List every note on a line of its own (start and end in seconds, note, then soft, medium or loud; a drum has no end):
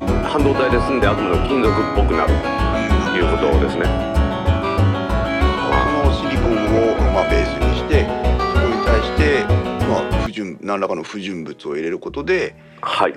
0.07 0.19 E1 loud
0.07 0.21 E2 medium
0.07 0.23 E2 medium
0.07 0.22 B2 loud
0.07 0.23 B2 loud
0.07 0.23 E3 medium
0.07 0.23 G#3 medium
0.07 0.22 D4 loud
0.07 0.21 E4 medium
0.07 0.17 B4 loud
0.07 0.17 E5 loud
0.07 0.17 G#5 loud
0.23 0.37 E2 medium
0.23 0.37 B2 medium
0.23 0.38 E3 medium
0.23 0.39 G#3 medium
0.23 0.39 D4 medium
0.23 0.39 E4 medium
0.23 0.32 B4 medium
0.23 0.32 E5 medium
0.23 0.33 G#5 loud
0.23 muted upright bass stroke medium
0.38 0.50 G#1 loud
0.38 0.53 E2 medium
0.38 0.54 E2 medium
0.38 0.55 B2 loud
0.38 0.53 C#3 medium
0.38 0.55 E3 loud
0.38 0.55 G#3 loud
0.38 0.54 D4 loud
0.38 0.54 E4 loud
0.38 0.48 B4 medium
0.38 0.48 E5 medium
0.38 0.48 B5 loud
0.53 0.69 E2 medium
0.53 0.69 C#3 loud
0.53 0.69 E3 soft
0.53 0.70 G#3 soft
0.53 1.03 C#4 medium
0.53 0.71 D4 medium
0.53 0.70 E4 medium
0.53 0.63 B4 medium
0.53 0.64 E5 medium
0.53 0.64 B5 medium
0.53 muted upright bass stroke medium
0.70 0.81 E1 medium
0.70 0.84 E2 medium
0.70 0.85 B2 loud
0.70 0.86 E3 medium
0.70 0.87 G#3 medium
0.70 0.86 D4 medium
0.70 0.85 E4 medium
0.70 0.79 B4 loud
0.70 0.79 E5 medium
0.70 0.79 B5 loud
0.85 1.00 E2 medium
0.85 1.00 B2 medium
0.85 1.01 E3 soft
0.85 1.02 G#3 soft
0.85 1.02 D4 medium
0.85 1.02 E4 medium
0.85 0.95 B4 medium
0.85 0.95 E5 medium
0.85 0.95 F#5 medium
0.85 muted upright bass stroke medium
1.01 1.13 G#1 medium
1.01 1.16 E2 medium
1.01 1.17 E2 medium
1.01 1.18 B2 medium
1.01 1.16 C#3 loud
1.01 1.18 E3 medium
1.01 1.17 G#3 medium
1.01 1.17 D4 medium
1.01 1.16 E4 medium
1.01 1.11 B4 medium
1.01 1.11 E5 medium
1.01 1.11 G#5 medium
1.17 1.31 E2 medium
1.17 1.32 C#3 medium
1.17 1.32 E3 soft
1.17 1.48 F#3 medium
1.17 1.33 G#3 soft
1.17 1.33 D4 soft
1.17 1.33 E4 medium
1.17 1.26 B4 medium
1.17 1.27 E5 medium
1.17 1.27 G#5 medium
1.17 muted upright bass stroke medium
1.33 1.44 E1 medium
1.33 1.47 E2 medium
1.33 1.49 E2 medium
1.33 1.47 B2 loud
1.33 1.49 B2 medium
1.33 1.49 E3 medium
1.33 1.48 G#3 medium
1.33 1.47 D4 medium
1.33 1.46 E4 medium
1.33 1.42 B4 loud
1.33 1.42 E5 medium
1.33 1.42 G#5 loud
1.48 1.63 E2 medium
1.48 1.63 B2 medium
1.48 1.63 E3 soft
1.48 1.64 G3 medium
1.48 1.64 G#3 soft
1.48 1.64 D4 medium
1.48 1.64 E4 medium
1.48 1.58 B4 medium
1.48 1.58 E5 medium
1.48 1.58 B5 medium
1.48 muted upright bass stroke medium
1.64 1.76 G#1 medium
1.64 1.80 E2 medium
1.64 1.79 E2 medium
1.64 1.80 B2 medium
1.64 1.79 C#3 medium
1.64 1.80 E3 medium
1.64 1.80 G#3 medium
1.64 1.95 G#3 loud
1.64 1.79 D4 medium
1.64 1.78 E4 loud
1.64 1.74 B4 medium
1.64 1.74 E5 medium
1.64 1.74 G#5 medium
1.79 1.94 E2 medium
1.79 1.94 C#3 medium
1.79 1.94 E3 soft
1.79 1.95 G#3 soft
1.79 1.95 D4 medium
1.79 1.95 E4 soft
1.79 1.89 B4 medium
1.79 1.90 E5 medium
1.79 1.90 G#5 medium
1.79 muted upright bass stroke medium
1.95 2.07 B1 medium
1.95 2.10 E2 medium
1.95 2.10 B2 loud
1.95 2.11 E3 medium
1.95 2.11 G#3 medium
1.95 2.11 D4 medium
1.95 2.11 E4 medium
1.95 2.05 B4 loud
1.95 2.05 E5 medium
1.95 2.05 G#5 loud
2.11 2.26 E2 medium
2.11 2.26 B2 medium
2.11 2.27 E3 soft
2.11 2.27 G#3 medium
2.11 2.27 G#3 soft
2.11 2.27 D4 medium
2.11 2.27 E4 medium
2.11 2.20 B4 medium
2.11 2.21 E5 medium
2.11 2.21 G#5 medium
2.11 muted upright bass stroke medium
2.26 2.39 D2 medium
2.26 2.43 E2 medium
2.26 2.41 E2 medium
2.26 2.43 B2 medium
2.26 2.42 C#3 medium
2.26 2.43 E3 medium
2.26 2.43 G#3 medium
2.26 2.42 B3 medium
2.26 2.42 D4 loud
2.26 2.42 E4 loud
2.26 2.36 B4 medium
2.26 2.36 E5 medium
2.26 2.36 G#5 medium
2.42 2.57 E2 medium
2.42 2.57 C#3 medium
2.42 2.58 E3 soft
2.42 2.59 G#3 soft
2.42 2.74 C#4 medium
2.42 2.59 D4 soft
2.42 2.59 E4 medium
2.42 2.52 B4 medium
2.42 2.52 E5 medium
2.42 2.52 G#5 medium
2.42 muted upright bass stroke medium
2.58 2.70 A1 medium
2.58 2.74 A2 medium
2.58 2.73 A2 medium
2.58 2.74 E3 medium
2.58 2.73 E3 loud
2.58 2.74 G3 medium
2.58 2.74 C#4 medium
2.58 2.73 E4 medium
2.58 2.68 C#5 loud
2.58 2.68 E5 medium
2.58 2.68 A5 loud
2.73 2.89 A2 medium
2.73 2.89 E3 medium
2.73 2.89 G3 soft
2.73 2.89 C#4 medium
2.73 2.89 E4 medium
2.73 2.83 C#5 medium
2.73 2.84 E5 medium
2.73 2.84 A5 medium
2.73 muted upright bass stroke medium
2.89 3.01 C#2 medium
2.89 3.05 A2 medium
2.89 3.04 A2 medium
2.89 3.05 E3 medium
2.89 3.05 F#3 medium
2.89 3.06 G3 medium
2.89 3.05 C#4 medium
2.89 3.04 E4 medium
2.89 3.05 F#4 medium
2.89 2.99 C#5 medium
2.89 2.99 E5 medium
2.89 2.99 A5 medium
3.05 3.20 A2 medium
3.05 3.20 F#3 medium
3.05 3.20 G3 soft
3.05 3.21 C#4 soft
3.05 3.21 E4 medium
3.05 3.22 B4 medium
3.05 3.15 C#5 medium
3.05 3.15 E5 medium
3.05 3.15 F#5 medium
3.05 muted upright bass stroke medium
3.20 3.33 A1 medium
3.20 3.35 A2 medium
3.20 3.37 E3 medium
3.20 3.36 E3 medium
3.20 3.37 G3 medium
3.20 3.36 C#4 medium
3.20 3.35 E4 medium
3.20 3.51 A4 medium
3.20 3.31 C#5 loud
3.20 3.31 E5 medium
3.20 3.31 F#5 loud
3.36 3.51 A2 medium
3.36 3.52 E3 medium
3.36 3.52 G3 soft
3.36 3.52 C#4 soft
3.36 3.52 E4 medium
3.36 3.46 C#5 medium
3.36 3.46 E5 medium
3.36 3.47 F#5 medium
3.36 muted upright bass stroke medium
3.52 3.64 C#2 medium
3.52 3.68 A2 medium
3.52 3.67 A2 medium
3.52 3.68 E3 medium
3.52 3.67 F#3 loud
3.52 3.69 G3 medium
3.52 3.68 C#4 medium
3.52 3.67 E4 medium
3.52 3.62 C#5 medium
3.52 3.62 E5 medium
3.52 3.62 A5 medium
3.68 3.83 A2 medium
3.68 3.83 F#3 medium
3.68 3.83 G3 soft
3.68 3.84 C#4 medium
3.68 3.84 E4 medium
3.68 3.78 C#5 medium
3.68 3.78 E5 medium
3.68 3.78 A5 loud
3.68 muted upright bass stroke medium
3.83 3.95 A1 loud
3.83 3.99 A2 medium
3.83 3.98 A2 medium
3.83 4.00 E3 medium
3.83 3.99 E3 medium
3.83 4.00 G3 medium
3.83 3.99 C#4 loud
3.83 3.98 E4 loud
3.83 3.93 C#5 loud
3.83 3.93 E5 loud
3.83 3.93 F#5 loud
3.99 4.14 A2 medium
3.99 4.14 E3 medium
3.99 4.14 G3 medium
3.99 4.14 C#4 medium
3.99 4.15 E4 medium
3.99 4.09 C#5 medium
3.99 4.09 E5 medium
3.99 4.09 F#5 medium
3.99 muted upright bass stroke medium
4.14 4.27 C#2 medium
4.14 4.31 A2 medium
4.14 4.30 A2 medium
4.14 4.31 E3 loud
4.14 4.30 F#3 loud
4.14 4.31 G3 medium
4.14 4.31 C#4 loud
4.14 4.30 E4 loud
4.14 4.24 C#5 medium
4.14 4.25 E5 medium
4.14 4.25 A5 loud
4.30 4.45 A2 medium
4.30 4.45 F#3 medium
4.30 4.46 G3 soft
4.30 4.46 C#4 medium
4.30 4.47 E4 medium
4.30 4.40 C#5 medium
4.30 4.40 E5 medium
4.30 4.40 A5 loud
4.30 muted upright bass stroke medium
4.45 4.58 E2 medium
4.45 4.61 A2 medium
4.45 4.62 E3 medium
4.45 4.61 E3 loud
4.45 4.63 G3 medium
4.45 4.62 C#4 medium
4.45 4.60 E4 medium
4.45 4.55 C#5 loud
4.45 4.55 E5 loud
4.45 4.56 A5 loud
4.62 4.77 A2 medium
4.62 4.77 E3 medium
4.62 4.79 G3 medium
4.62 4.77 G3 soft
4.62 4.77 C#4 medium
4.62 4.78 E4 medium
4.62 4.72 C#5 medium
4.62 4.72 E5 medium
4.62 4.72 B5 medium
4.62 muted upright bass stroke medium
4.77 4.89 G2 medium
4.77 4.94 A2 medium
4.77 4.92 A2 medium
4.77 4.94 E3 medium
4.77 4.93 F#3 loud
4.77 4.94 G3 medium
4.77 4.95 B3 medium
4.77 4.93 C#4 medium
4.77 4.92 E4 medium
4.77 4.87 C#5 medium
4.77 4.87 E5 medium
4.77 4.87 G5 medium
4.93 5.08 A2 medium
4.93 5.08 F#3 medium
4.93 5.09 G3 soft
4.93 5.26 C#4 medium
4.93 5.09 C#4 soft
4.93 5.10 E4 medium
4.93 5.03 C#5 medium
4.93 5.04 E5 medium
4.93 5.04 A5 medium
4.93 muted upright bass stroke medium
5.09 5.21 A1 medium
5.09 5.23 A2 medium
5.09 5.25 A2 medium
5.09 5.24 E3 medium
5.09 5.25 E3 medium
5.09 5.26 G3 medium
5.09 5.25 C#4 medium
5.09 5.24 E4 medium
5.09 5.19 C#5 loud
5.09 5.19 E5 medium
5.09 5.19 B5 loud
5.24 5.39 A2 medium
5.24 5.40 E3 medium
5.24 5.41 G3 medium
5.24 5.41 C#4 medium
5.24 5.42 E4 loud
5.24 5.41 E4 medium
5.24 5.34 C#5 medium
5.24 5.34 E5 medium
5.24 5.34 A5 medium
5.24 muted upright bass stroke medium
5.40 5.52 C#2 loud
5.40 5.55 A2 medium
5.40 5.57 A2 medium
5.40 5.57 E3 medium
5.40 5.55 F#3 medium
5.40 5.57 G3 medium
5.40 5.57 C#4 medium
5.40 5.56 E4 loud
5.40 5.56 F#4 loud
5.40 5.50 C#5 medium
5.40 5.50 E5 medium
5.40 5.50 F#5 medium
5.56 5.71 A2 medium
5.56 5.71 F#3 medium
5.56 5.72 G3 soft
5.56 5.73 C#4 medium
5.56 5.73 E4 medium
5.56 5.71 B4 medium
5.56 5.66 C#5 medium
5.56 5.66 E5 medium
5.56 5.66 A5 medium
5.56 muted upright bass stroke medium
5.71 5.83 A1 medium
5.71 5.86 A2 medium
5.71 5.87 E3 loud
5.71 5.88 E3 medium
5.71 5.88 G3 medium
5.71 5.88 C#4 medium
5.71 5.87 E4 medium
5.71 5.81 C#5 loud
5.71 6.03 C#5 loud
5.71 5.81 E5 medium
5.71 5.82 A5 loud
5.87 6.02 A2 medium
5.87 6.02 E3 medium
5.87 6.04 G3 medium
5.87 6.04 C#4 medium
5.87 6.04 E4 medium
5.87 5.97 C#5 medium
5.87 5.97 E5 medium
5.87 5.97 A5 medium
5.87 muted upright bass stroke medium
6.03 6.15 D2 loud
6.03 6.18 A2 medium
6.03 6.20 A2 medium
6.03 6.20 E3 medium
6.03 6.18 F#3 medium
6.03 6.20 G3 medium
6.03 6.20 C#4 medium
6.03 6.18 E4 loud
6.03 6.13 C#5 medium
6.03 6.13 E5 medium
6.03 6.13 A5 medium
6.19 6.33 A2 medium
6.19 6.34 F#3 medium
6.19 6.36 G3 soft
6.19 6.36 C#4 soft
6.19 6.35 E4 soft
6.19 6.29 C#5 medium
6.19 6.29 E5 medium
6.19 6.29 A5 medium
6.19 muted upright bass stroke medium
6.24 6.35 E4 loud
6.34 6.46 E1 loud
6.34 6.49 E2 medium
6.34 6.51 E2 medium
6.34 6.49 B2 medium
6.34 6.51 B2 medium
6.34 6.51 E3 medium
6.34 6.52 G#3 medium
6.34 6.47 B3 medium
6.34 6.51 D4 medium
6.34 6.50 E4 medium
6.34 6.45 B4 loud
6.34 6.45 E5 medium
6.34 6.45 G#5 loud
6.45 6.55 E4 medium
6.50 6.65 E2 medium
6.50 6.65 B2 medium
6.50 6.67 E3 medium
6.50 6.67 G#3 medium
6.50 6.67 D4 medium
6.50 6.67 E4 medium
6.50 6.60 B4 medium
6.50 6.60 E5 medium
6.50 6.61 G#5 medium
6.50 muted upright bass stroke medium
6.55 6.67 E4 medium
6.66 6.78 G#1 medium
6.66 6.81 E2 medium
6.66 6.82 E2 medium
6.66 6.83 B2 medium
6.66 6.81 C#3 medium
6.66 6.83 E3 medium
6.66 6.83 G#3 medium
6.66 6.77 B3 medium
6.66 6.82 D4 medium
6.66 6.82 E4 medium
6.66 6.76 B4 medium
6.66 6.76 E5 medium
6.66 6.76 G#5 medium
6.76 6.86 E4 medium
6.82 6.96 E2 medium
6.82 6.97 C#3 medium
6.82 6.98 E3 soft
6.82 6.98 G#3 medium
6.82 6.99 D4 soft
6.82 6.98 E4 soft
6.82 6.92 B4 medium
6.82 6.92 E5 medium
6.82 6.92 G#5 medium
6.82 muted upright bass stroke medium
6.87 6.98 E4 medium
6.97 7.09 B1 medium
6.97 7.12 E2 medium
6.97 7.12 B2 medium
6.97 7.14 E3 medium
6.97 7.14 G#3 medium
6.97 7.08 B3 medium
6.97 7.13 D4 medium
6.97 7.08 B4 loud
6.97 7.08 E5 medium
6.97 7.08 G#5 loud
7.01 7.13 E4 medium
7.07 7.16 E4 medium
7.13 7.28 E2 medium
7.13 7.28 B2 medium
7.13 7.29 E3 soft
7.13 7.29 G#3 medium
7.13 7.29 D4 medium
7.13 7.29 E4 medium
7.13 7.59 E4 loud
7.13 7.23 B4 medium
7.13 7.23 E5 medium
7.13 7.23 G#5 medium
7.13 muted upright bass stroke medium
7.29 7.41 A#1 medium
7.29 7.43 E2 medium
7.29 7.45 E2 medium
7.29 7.45 B2 medium
7.29 7.44 C#3 loud
7.29 7.45 E3 medium
7.29 7.46 G#3 medium
7.29 7.45 D4 medium
7.29 7.44 E4 medium
7.29 7.39 B4 medium
7.29 7.39 E5 medium
7.29 7.39 G#5 medium
7.45 7.59 E2 medium
7.45 7.59 C#3 medium
7.45 7.62 E3 soft
7.45 7.62 G#3 soft
7.45 7.61 D4 soft
7.45 7.61 E4 soft
7.45 7.55 B4 medium
7.45 7.55 E5 medium
7.45 7.55 G#5 medium
7.45 muted upright bass stroke medium
7.61 7.72 B1 medium
7.61 7.75 B2 medium
7.61 7.77 B2 medium
7.61 7.77 D#3 medium
7.61 7.75 F#3 medium
7.61 7.77 A3 medium
7.61 7.77 B3 loud
7.61 7.76 F#4 loud
7.61 7.70 B4 loud
7.61 7.70 D#5 loud
7.61 7.71 F#5 loud
7.76 7.90 B2 medium
7.76 7.91 F#3 medium
7.76 7.92 A3 medium
7.76 7.92 B3 medium
7.76 7.92 F#4 medium
7.76 7.86 B4 medium
7.76 7.86 D#5 medium
7.76 7.86 F#5 loud
7.76 muted upright bass stroke medium
7.92 8.04 D#2 medium
7.92 8.08 B2 medium
7.92 8.06 B2 medium
7.92 8.08 D#3 medium
7.92 8.07 G#3 loud
7.92 8.08 A3 loud
7.92 8.08 B3 loud
7.92 8.07 F#4 medium
7.92 8.02 B4 medium
7.92 8.02 D#5 medium
7.92 8.02 F#5 loud
8.08 8.22 B2 medium
8.08 8.22 G#3 medium
8.08 8.23 A3 soft
8.08 8.24 B3 medium
8.08 8.24 F#4 medium
8.08 8.17 B4 medium
8.08 8.17 D#5 medium
8.08 8.17 A5 loud
8.08 muted upright bass stroke medium
8.23 8.35 B1 medium
8.23 8.38 B2 medium
8.23 8.39 D#3 medium
8.23 8.38 F#3 loud
8.23 8.40 A3 medium
8.23 8.40 B3 medium
8.23 8.38 F#4 medium
8.23 8.33 B4 loud
8.23 8.33 D#5 loud
8.23 8.33 F#5 loud
8.39 8.53 B2 medium
8.39 8.54 F#3 medium
8.39 8.54 A3 soft
8.39 8.54 B3 medium
8.39 8.55 F#4 medium
8.39 8.54 G4 medium
8.39 8.48 B4 medium
8.39 8.49 D#5 medium
8.39 8.49 F#5 medium
8.39 muted upright bass stroke medium
8.54 8.66 D#2 medium
8.54 8.70 B2 medium
8.54 8.69 B2 medium
8.54 8.71 D#3 medium
8.54 8.69 G#3 loud
8.54 8.71 A3 medium
8.54 8.70 B3 medium
8.54 8.70 D4 loud
8.54 8.69 F#4 medium
8.54 8.64 B4 medium
8.54 8.65 D#5 medium
8.54 8.64 A5 medium
8.70 8.85 B2 medium
8.70 8.85 G#3 medium
8.70 8.85 A3 soft
8.70 8.86 B3 soft
8.70 8.86 G4 medium
8.70 8.80 B4 medium
8.70 8.80 D#5 medium
8.70 8.80 F#5 medium
8.70 muted upright bass stroke medium
8.86 8.98 B1 medium
8.86 9.02 B2 medium
8.86 9.00 B2 medium
8.86 9.02 D#3 medium
8.86 9.01 F#3 medium
8.86 9.02 A3 medium
8.86 9.01 B3 medium
8.86 9.01 D4 loud
8.86 9.00 F#4 medium
8.86 8.96 B4 loud
8.86 8.96 D#5 medium
8.86 8.96 F#5 loud
9.01 9.16 B2 medium
9.01 9.16 F#3 medium
9.01 9.17 A3 soft
9.01 9.32 B3 loud
9.01 9.17 B3 medium
9.01 9.17 F#4 medium
9.01 9.11 B4 medium
9.01 9.11 D#5 medium
9.01 9.12 F#5 medium
9.01 muted upright bass stroke medium
9.17 9.29 D#2 loud
9.17 9.33 B2 medium
9.17 9.32 B2 medium
9.17 9.33 D#3 medium
9.17 9.32 G#3 medium
9.17 9.34 A3 medium
9.17 9.32 B3 medium
9.17 9.31 F#4 medium
9.17 9.27 B4 medium
9.17 9.27 D#5 medium
9.17 9.27 F#5 medium
9.33 9.47 B2 medium
9.33 9.48 G#3 medium
9.33 9.48 A3 soft
9.33 9.48 B3 soft
9.33 9.49 F#4 medium
9.33 9.43 B4 medium
9.33 9.43 D#5 medium
9.33 9.43 F#5 medium
9.33 muted upright bass stroke medium
9.48 9.60 F#2 medium
9.48 9.63 B2 medium
9.48 9.64 D#3 medium
9.48 9.64 F#3 loud
9.48 9.65 A3 medium
9.48 9.64 B3 medium
9.48 9.63 F#4 medium
9.48 9.58 B4 loud
9.48 9.59 D#5 loud
9.48 9.59 F#5 loud
9.64 9.79 B2 medium
9.64 9.79 F#3 medium
9.64 9.79 A3 medium
9.64 9.79 B3 medium
9.64 9.80 F#4 medium
9.64 9.74 B4 medium
9.64 9.74 D#5 medium
9.64 9.74 F#5 loud
9.64 muted upright bass stroke medium
9.79 9.92 A2 medium
9.79 9.96 B2 medium
9.79 9.95 B2 medium
9.79 9.96 D#3 loud
9.79 9.95 G#3 loud
9.79 9.96 A3 loud
9.79 9.96 B3 loud
9.79 9.94 F#4 loud
9.79 9.90 B4 medium
9.79 9.90 D#5 medium
9.79 9.90 F#5 loud
9.95 10.10 B2 medium
9.95 10.11 G#3 medium
9.95 10.11 A3 medium
9.95 10.12 B3 medium
9.95 10.12 F#4 medium
9.95 10.06 B4 medium
9.95 10.06 D#5 medium
9.95 10.06 F#5 loud
9.95 muted upright bass stroke medium
10.11 10.23 A1 loud
10.11 10.27 A2 medium
10.11 10.26 A2 medium
10.11 10.27 E3 medium
10.11 10.26 E3 medium
10.11 10.27 G3 loud
10.11 10.27 C#4 loud
10.11 10.26 E4 loud
10.11 10.21 C#5 loud
10.11 10.21 E5 loud
10.11 10.22 A5 loud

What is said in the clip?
半導体で済んであくまでも金属っぽくなるうん、なということですね。そのシリコンを、まあ、ベースにしてそこに対して、まあ、不純何らかの不純物を入れることで、はい。